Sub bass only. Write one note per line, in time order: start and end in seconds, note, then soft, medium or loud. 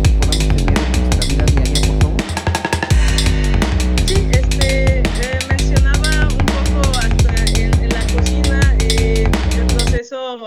0.05 0.75 G#1 loud
0.76 1.29 B1 loud
1.30 2.00 G#1 loud
2.01 2.19 G#1 loud
2.91 3.41 G#1 medium
3.41 3.61 G1 medium
3.62 4.14 B1 loud
4.16 4.91 G#1 loud
4.91 5.21 G1 loud
5.59 5.75 G#1 loud
5.76 6.47 G#1 loud
6.48 7.00 B1 loud
7.02 7.72 F#1 loud
7.73 8.07 G#1 loud
8.08 8.61 B1 loud
8.62 9.12 G#1 loud
9.12 9.32 G1 loud
9.34 9.86 B1 loud
9.87 9.99 G#1 loud